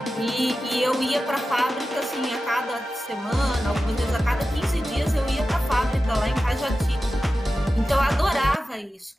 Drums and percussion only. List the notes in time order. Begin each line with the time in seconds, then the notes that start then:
0.06 snare, open hi-hat, tambourine
0.17 closed hi-hat, tambourine
0.28 snare, closed hi-hat, tambourine
0.39 closed hi-hat, tambourine
0.50 snare, open hi-hat, tambourine
0.61 closed hi-hat, tambourine
0.71 snare, closed hi-hat, tambourine
0.82 closed hi-hat
0.93 snare, open hi-hat, tambourine
1.04 closed hi-hat, tambourine
1.15 snare, closed hi-hat, tambourine
1.26 closed hi-hat, tambourine
1.37 snare, open hi-hat, tambourine
1.48 tambourine
1.58 snare, closed hi-hat, tambourine
1.69 snare, closed hi-hat, tambourine
1.80 snare, open hi-hat, tambourine
1.91 snare, closed hi-hat, tambourine
2.02 snare, closed hi-hat, tambourine
2.13 snare, closed hi-hat, tambourine
2.24 snare, open hi-hat, tambourine
2.35 snare, closed hi-hat, tambourine
3.32 kick, closed hi-hat, crash, tambourine
3.43 closed hi-hat, tambourine
3.54 open hi-hat, tambourine
3.65 closed hi-hat, tambourine
3.76 kick, clap, closed hi-hat, tambourine
3.87 closed hi-hat, tambourine
3.98 open hi-hat, tambourine
4.08 closed hi-hat, tambourine
4.19 kick, closed hi-hat, tambourine
4.30 closed hi-hat
4.41 kick, open hi-hat, tambourine
4.52 closed hi-hat, tambourine
4.63 kick, clap, closed hi-hat, tambourine
4.74 closed hi-hat, tambourine
4.85 open hi-hat, tambourine
4.95 tambourine
5.06 kick, closed hi-hat, tambourine
5.17 closed hi-hat, tambourine
5.28 open hi-hat, tambourine
5.39 closed hi-hat, tambourine
5.50 kick, clap, closed hi-hat, tambourine
5.61 closed hi-hat, tambourine
5.71 clap, open hi-hat, tambourine
5.82 closed hi-hat, tambourine
5.93 kick, closed hi-hat, tambourine
6.04 closed hi-hat
6.15 open hi-hat, tambourine
6.26 closed hi-hat, tambourine
6.37 kick, clap, closed hi-hat, tambourine
6.48 closed hi-hat, tambourine
6.58 open hi-hat, tambourine
6.69 tambourine
6.80 kick, closed hi-hat, tambourine
6.91 closed hi-hat, tambourine
7.02 open hi-hat, tambourine
7.13 closed hi-hat, tambourine
7.24 kick, clap, closed hi-hat, tambourine
7.34 closed hi-hat, tambourine
7.45 open hi-hat, tambourine
7.56 closed hi-hat, tambourine
7.67 kick, closed hi-hat, tambourine
7.78 closed hi-hat
7.89 kick, open hi-hat, tambourine
8.00 closed hi-hat, tambourine
8.11 kick, clap, closed hi-hat, tambourine
8.21 closed hi-hat, tambourine
8.32 open hi-hat, tambourine
8.43 tambourine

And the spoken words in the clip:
E, e eu ia para a fábrica, assim, a cada semana, algumas vezes a cada 15 dias eu ia para a fábrica lá em Cajati. Então eu adorava isso.